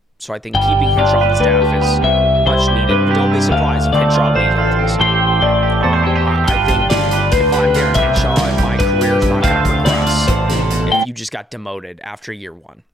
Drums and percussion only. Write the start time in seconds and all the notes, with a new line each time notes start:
6.48 kick, closed hi-hat
6.68 kick, closed hi-hat
6.90 snare, closed hi-hat
7.11 closed hi-hat
7.32 kick, snare, closed hi-hat
7.52 closed hi-hat
7.74 snare, closed hi-hat
7.94 kick, closed hi-hat
8.16 kick, closed hi-hat
8.36 snare, closed hi-hat
8.58 kick, closed hi-hat
8.80 kick, closed hi-hat
9.01 closed hi-hat
9.22 kick, closed hi-hat
9.44 kick, closed hi-hat
9.65 kick, closed hi-hat
9.86 snare, closed hi-hat
10.07 closed hi-hat
10.28 kick, closed hi-hat
10.50 snare, closed hi-hat
10.71 closed hi-hat